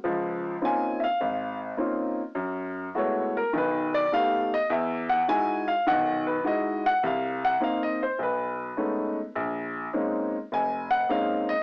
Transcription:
0.04 0.55 C#2 medium
0.04 0.55 F3 medium
0.61 1.04 A#3 soft
0.61 1.04 C4 soft
0.61 1.04 C#4 medium
0.61 1.04 D#4 soft
0.61 1.04 F4 medium
0.61 1.03 G#5 medium
1.00 1.02 E5 medium
1.00 1.57 F5 medium
1.21 1.71 G#1 medium
1.77 2.20 A#3 medium
1.77 2.20 C4 medium
1.77 2.20 C#4 soft
1.77 2.20 D#4 soft
1.77 2.20 F4 medium
2.35 2.86 F#2 medium
2.95 3.37 G#3 medium
2.95 3.37 A3 soft
2.95 3.37 B3 medium
2.95 3.37 E4 medium
2.95 3.37 F#4 medium
2.95 3.35 C#5 medium
3.37 3.53 A#4 medium
3.53 4.04 B1 medium
3.53 4.04 D#3 medium
3.58 3.94 B4 medium
3.94 4.11 D5 medium
4.12 4.54 A3 medium
4.12 4.53 B3 medium
4.12 4.54 D#4 soft
4.12 4.54 G4 medium
4.12 4.51 F5 loud
4.54 4.70 D#5 loud
4.70 5.20 E2 medium
4.70 5.09 E5 medium
5.09 5.27 F#5 medium
5.28 5.70 G#3 medium
5.28 5.70 D#4 medium
5.28 5.70 E4 medium
5.28 5.70 F#4 medium
5.28 5.67 G#5 loud
5.68 5.85 F5 medium
5.86 6.37 B1 medium
5.86 6.37 D#3 medium
5.86 6.25 F#5 loud
6.27 6.44 B4 medium
6.44 6.86 G#3 medium
6.44 6.86 D#4 medium
6.44 6.86 E4 medium
6.44 6.86 F#4 medium
6.44 6.84 D#5 medium
6.86 7.02 F#5 loud
7.03 7.53 C2 medium
7.03 7.43 F5 medium
7.45 7.61 F#5 loud
7.60 8.02 A#3 medium
7.60 8.02 C4 medium
7.60 8.03 D#4 medium
7.60 7.81 F5 medium
7.83 8.00 D#5 medium
8.03 8.20 C5 medium
8.19 8.69 B1 medium
8.23 9.15 B4 medium
8.77 9.19 G#3 medium
8.77 9.19 A3 soft
8.77 9.19 B3 soft
8.77 9.19 C#4 soft
8.77 9.19 D#4 medium
9.35 9.86 A#1 medium
9.93 10.35 G#3 medium
9.93 10.35 A#3 medium
9.93 10.35 C4 medium
9.93 10.35 C#4 medium
9.93 10.35 D#4 medium
10.52 11.02 F1 medium
10.52 10.91 G#5 medium
10.91 11.08 F#5 loud
11.09 11.51 G#3 medium
11.09 11.51 A#3 medium
11.09 11.51 C4 medium
11.09 11.52 C#4 soft
11.09 11.52 D#4 medium
11.09 11.49 F5 medium
11.49 11.62 D#5 medium

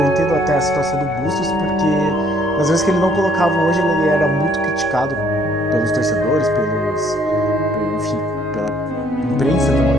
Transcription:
0.00 1.27 F#2 medium
0.00 1.27 C#3 soft
0.00 0.97 F#3 medium
0.00 0.99 C#4 soft
0.00 1.20 A4 soft
0.00 0.32 C#5 soft
0.00 0.92 C#5 medium
0.00 0.33 G#5 medium
0.00 2.42 C#6 soft
0.10 0.55 A4 soft
0.32 0.76 C#5 soft
0.32 1.23 F#5 medium
0.56 1.27 A4 soft
0.78 2.62 C#5 soft
1.01 4.91 C#4 soft
1.23 3.11 G2 soft
1.23 5.11 G3 medium
1.23 4.80 E4 soft
1.23 6.22 C#5 soft
1.23 2.13 A#5 medium
1.47 3.36 G3 soft
1.70 2.86 E4 soft
1.93 2.38 A#4 soft
2.14 4.12 E5 soft
2.14 3.09 C6 medium
2.40 3.87 A#4 soft
2.64 4.63 C#5 soft
2.88 3.61 E4 soft
3.09 5.20 G2 soft
3.09 4.10 A#5 medium
3.37 5.20 G3 soft
3.63 4.89 E4 soft
3.88 4.38 A#4 soft
4.11 5.20 E5 soft
4.11 4.85 G5 medium
4.39 5.20 A#4 soft
4.64 5.20 C#5 soft
4.90 5.20 E4 soft
5.14 7.29 G#2 soft
5.14 9.04 G#3 soft
5.14 6.05 D#4 soft
5.14 8.30 D#5 medium
5.43 7.56 D#3 soft
5.69 7.02 D#4 soft
5.97 6.48 G#4 soft
6.21 6.77 G#4 soft
6.21 9.07 C5 soft
6.21 8.36 D#5 soft
6.49 8.09 G#4 soft
6.75 7.27 F#4 soft
6.75 8.89 C5 soft
7.04 7.82 D#4 soft
7.28 9.52 G#2 soft
7.28 7.83 E4 soft
7.57 9.52 D#3 soft
7.81 8.35 D#4 soft
7.81 9.17 D#4 soft
8.10 8.62 G#4 soft
8.34 8.92 C#4 soft
8.34 9.52 D#5 soft
8.63 9.42 G#4 soft
8.89 9.42 B3 medium
8.89 9.46 C4 soft
8.89 9.51 C5 soft
9.19 9.51 D#4 soft
9.30 9.98 C#3 soft
9.34 9.98 G#3 soft
9.38 9.98 E4 soft
9.43 9.98 C#2 medium
9.43 9.98 G#3 soft
9.43 9.98 C#4 medium
9.43 9.72 E4 soft
9.43 9.98 G#4 soft
9.43 9.98 C#5 medium
9.43 9.72 C#5 soft
9.43 9.98 E5 medium
9.43 9.72 G#5 soft
9.48 9.98 E3 soft
9.48 9.98 G#4 soft
9.74 9.98 C#4 soft
9.74 9.98 G#4 soft
9.74 9.98 E5 soft

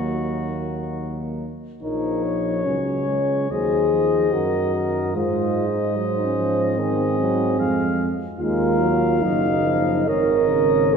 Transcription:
0.00 1.50 D#2 soft
0.00 1.46 F#3 soft
0.00 1.46 A#3 soft
0.00 1.46 D#4 soft
0.00 1.40 F#4 soft
1.81 2.67 A#1 soft
1.81 2.67 F3 soft
1.81 2.67 D#4 medium
1.81 2.25 A#4 soft
1.81 3.53 C#5 soft
2.24 3.50 C#5 soft
2.65 3.50 C#2 soft
2.65 3.09 F#3 soft
2.65 3.50 C#4 medium
3.07 3.49 G#3 soft
3.50 4.32 D#2 soft
3.50 3.93 F#3 soft
3.50 4.35 G#4 medium
3.50 4.36 C5 soft
3.50 5.15 D#5 soft
3.92 4.35 F3 soft
4.33 5.16 F#2 soft
4.33 5.16 D#3 soft
4.33 5.16 F#4 medium
4.33 4.74 A#4 soft
4.75 5.14 A#4 soft
5.14 7.61 G#2 soft
5.14 5.98 G#3 soft
5.14 5.69 F4 medium
5.14 5.96 C5 soft
5.14 7.61 D#5 soft
5.69 6.23 D#4 medium
5.97 6.40 F#3 soft
5.97 6.81 C5 soft
6.24 6.79 C#4 medium
6.38 6.79 F3 medium
6.78 7.19 D#3 medium
6.78 7.99 C4 medium
6.78 8.13 G#4 soft
7.19 7.60 F#3 medium
7.59 8.12 F2 medium
7.59 8.12 G#3 medium
7.59 8.12 F5 medium
8.39 9.23 D#2 medium
8.39 8.82 G#3 medium
8.39 9.24 F4 medium
8.39 9.25 A#4 medium
8.39 10.10 F5 medium
8.80 9.21 F#3 medium
9.22 10.07 F#1 medium
9.22 9.66 F#3 medium
9.22 10.10 D#4 medium
9.22 10.10 D#5 medium
9.64 10.07 F3 medium
10.08 10.96 G#1 medium
10.08 10.52 D#3 medium
10.08 10.95 A#4 loud
10.08 10.96 C#5 medium
10.08 10.95 D#5 medium
10.51 10.94 C#3 medium
10.93 10.96 D#3 soft

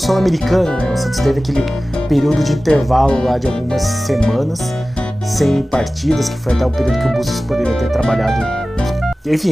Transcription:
0.02 0.25 C2 medium
0.02 0.24 C3 medium
0.02 0.24 G3 medium
0.02 0.24 B3 medium
0.02 0.24 E4 medium
0.02 0.25 G4 medium
0.26 muted upright bass stroke soft
0.40 0.63 A1 medium
0.40 0.52 C3 medium
0.40 0.52 G3 medium
0.40 0.52 B3 medium
0.40 0.53 E4 medium
0.40 0.53 G4 medium
0.64 0.79 B3 soft
0.64 0.79 E4 soft
0.64 0.78 G4 medium
0.64 0.81 B4 medium
0.64 muted upright bass stroke soft
0.78 1.15 B1 medium
0.78 1.01 C3 medium
0.78 1.01 G3 medium
0.78 1.01 B3 medium
0.78 1.01 E4 medium
0.78 1.01 G4 medium
0.78 1.06 C5 medium
1.04 1.18 B4 medium
1.17 1.54 C2 medium
1.17 1.28 C3 medium
1.17 1.29 G3 medium
1.17 1.29 B3 medium
1.17 1.29 E4 medium
1.17 1.29 G4 medium
1.55 1.92 A#1 medium
1.55 1.76 F3 medium
1.55 1.77 G#3 medium
1.55 1.77 D4 medium
1.55 1.77 F4 medium
1.55 1.77 A#4 medium
1.93 2.15 G#1 medium
1.93 2.05 F3 medium
1.93 2.05 G#3 medium
1.93 2.05 D4 medium
1.93 2.05 F4 medium
1.93 2.05 A#4 medium
2.17 2.31 D4 soft
2.17 2.31 F4 medium
2.17 2.30 A#4 medium
2.17 muted upright bass stroke soft
2.31 2.68 A#1 medium
2.31 2.53 F3 medium
2.31 2.53 G#3 medium
2.31 2.53 D4 medium
2.31 2.53 F4 medium
2.31 2.53 A#4 medium
2.68 3.06 C2 medium
2.68 2.81 F3 medium
2.68 2.81 G#3 medium
2.68 2.81 D4 medium
2.68 2.81 F4 medium
2.68 2.81 A#4 medium
3.06 3.44 D#2 medium
3.06 3.29 D#3 medium
3.06 3.29 G3 medium
3.06 3.29 A#3 medium
3.06 3.29 D4 medium
3.06 3.29 G4 medium
3.44 3.82 F2 medium
3.44 3.56 D#3 medium
3.44 3.57 G3 medium
3.44 3.57 A#3 medium
3.44 3.57 D4 medium
3.44 3.57 G4 medium
3.70 3.83 A#3 soft
3.70 3.83 D4 medium
3.70 3.83 G4 medium
3.70 3.86 D5 medium
3.82 4.20 G2 medium
3.82 4.05 D#3 medium
3.82 4.05 G3 medium
3.82 4.05 A#3 medium
3.82 4.05 D4 medium
3.82 4.06 G4 medium
3.82 4.08 D#5 medium
4.09 4.21 D5 medium
4.20 4.57 A2 medium
4.20 4.33 D#3 medium
4.20 4.33 G3 medium
4.20 4.33 A#3 medium
4.20 4.33 D4 medium
4.20 4.34 G4 medium
4.59 4.96 B2 medium
4.59 4.81 B2 medium
4.59 4.81 F#3 medium
4.59 4.81 A3 medium
4.59 4.81 D#4 medium
4.59 4.81 F#4 medium
4.96 5.33 G#2 medium
4.96 5.08 B2 medium
4.96 5.08 F#3 medium
4.96 5.08 A3 medium
4.96 5.09 D#4 medium
4.96 5.09 F#4 medium
5.21 5.34 A3 soft
5.21 5.35 D#4 soft
5.21 5.35 F#4 medium
5.34 5.57 F#2 medium
5.34 5.57 B2 medium
5.34 5.57 F#3 medium
5.34 5.57 A3 medium
5.34 5.57 D#4 medium
5.34 5.57 F#4 medium
5.58 muted upright bass stroke soft
5.72 6.10 D#2 medium
5.72 5.84 B2 medium
5.72 5.84 F#3 medium
5.72 5.84 A3 medium
5.72 5.85 D#4 medium
5.72 5.85 F#4 medium
6.11 6.48 A#1 medium
6.11 6.32 D3 medium
6.11 6.32 F3 medium
6.11 6.33 A#3 medium
6.11 6.33 D4 medium
6.11 6.33 A4 medium
6.49 6.86 D2 medium
6.49 6.61 D3 medium
6.49 6.61 F3 medium
6.49 6.61 A#3 medium
6.49 6.61 D4 medium
6.49 6.61 A4 medium
6.73 6.87 A#3 soft
6.73 6.87 D4 medium
6.73 6.87 A4 medium
6.73 6.91 D5 medium
6.87 7.24 C2 medium
6.87 7.09 D3 medium
6.87 7.09 F3 medium
6.87 7.09 A#3 medium
6.87 7.09 D4 medium
6.87 7.09 A4 medium
6.87 7.12 E5 medium
7.14 7.21 D5 medium
7.24 7.61 A#1 medium
7.24 7.37 D3 medium
7.24 7.37 F3 medium
7.24 7.37 A#3 medium
7.24 7.38 D4 medium
7.24 7.38 A4 medium
7.50 7.66 D5 medium
7.62 7.99 D2 medium
7.62 7.85 D3 medium
7.62 7.86 F3 medium
7.62 7.86 C4 medium
7.62 7.86 D4 medium
7.62 7.86 A4 medium
7.62 7.88 C5 medium
7.89 8.05 D5 medium
8.00 8.37 C2 medium
8.00 8.13 D3 medium
8.00 8.13 F3 medium
8.00 8.13 C4 medium
8.00 8.13 D4 medium
8.00 8.13 A4 medium
8.00 8.26 E5 medium
8.27 8.40 C4 soft
8.27 8.40 D4 medium
8.27 8.39 A4 medium
8.27 8.43 G5 loud
8.39 8.76 G1 medium
8.39 8.61 D3 medium
8.39 8.61 F3 medium
8.39 8.61 B3 medium
8.39 8.61 D4 medium
8.39 8.61 G4 medium
8.39 8.66 F5 medium
8.65 8.80 A4 medium
8.77 9.13 B1 medium
8.77 8.89 D3 medium
8.77 8.89 F3 medium
8.77 8.89 B3 medium
8.77 8.89 D4 medium
8.77 8.89 G4 loud
8.77 9.01 D5 medium
9.02 9.13 F5 medium

